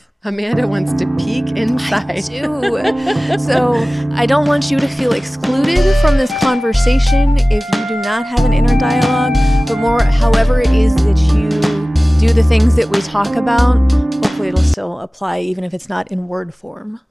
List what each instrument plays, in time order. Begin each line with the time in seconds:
0.53 grand piano D2
0.88 grand piano F2
1.17 grand piano D2
2.80 grand piano C4
3.16 grand piano D2
3.46 grand piano F2
3.79 grand piano D2
4.46 snare
4.79 snare
4.99 snare
5.11 snare
5.43 grand piano C4, snare
5.64 snare
5.75 sub bass D1, flute D5, closed hi-hat, crash
6.07 closed hi-hat
6.29 flute G5, snare, closed hi-hat
6.41 snare, clap, closed hi-hat
6.74 sub bass F1, flute F5, open hi-hat
7.05 flute G5, closed hi-hat
7.26 flute A5
7.38 flute F5, closed hi-hat
7.61 closed hi-hat
7.73 snare, clap, closed hi-hat
8.04 closed hi-hat
8.37 sub bass D1, grand piano D2, flute A5, closed hi-hat
8.68 grand piano F2, flute G5, closed hi-hat
8.90 closed hi-hat
9.00 grand piano D2, snare, clap, closed hi-hat
9.34 sub bass F1, open hi-hat
9.66 flute F5, closed hi-hat
9.87 sub bass F1
9.99 sub bass F1, closed hi-hat
10.20 flute D5, closed hi-hat
10.32 sub bass D1, snare, clap, closed hi-hat
10.64 sub bass A#1, grand piano C4, snare, closed hi-hat
10.96 sub bass C2, grand piano D#2, closed hi-hat
11.29 grand piano D4, closed hi-hat
11.51 snare, closed hi-hat
11.62 snare, clap, closed hi-hat
11.95 sub bass D2, open hi-hat
12.28 closed hi-hat
12.60 closed hi-hat
12.82 closed hi-hat
12.94 snare, clap, closed hi-hat
13.25 grand piano C4, closed hi-hat
13.58 sub bass C2, closed hi-hat
13.90 grand piano D4, closed hi-hat
14.12 closed hi-hat
14.23 snare, clap, closed hi-hat
14.56 sub bass D2, open hi-hat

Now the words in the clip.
Amanda wants to peek inside. I do. so I don't want you to feel excluded from this conversation if you do not have an inner dialogue, but more however it is that you do the things that we talk about, hopefully it'll still apply even if it's not in word form.